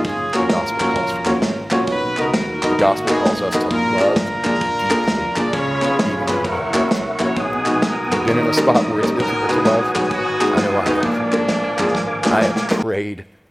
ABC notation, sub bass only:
X:1
M:4/4
L:1/8
Q:"Swing" 1/4=131
K:Bbphr
V:1 name="Sub bass" clef=bass
G,,, F,,, A,,, G,,, F,,,2 A,,, B,,, | =B,,, D,, ^D,, B,,, A,,,2 ^A,,, =A,,, | B,,, A,,, G,,, F,,, =D,,,2 F,,, =C,, | D,, C,, B,,, A,,, G,,,2 C,, B,,, |
=B,,, _B,,, =B,,, ^G,,, E,,,2 F,,, =G,,, | A,,, D,, C,, B,,, A,,,2 G,,, =A,,, | B,,, A,,, B,,, G,,, A,,,2 B,,,2 |]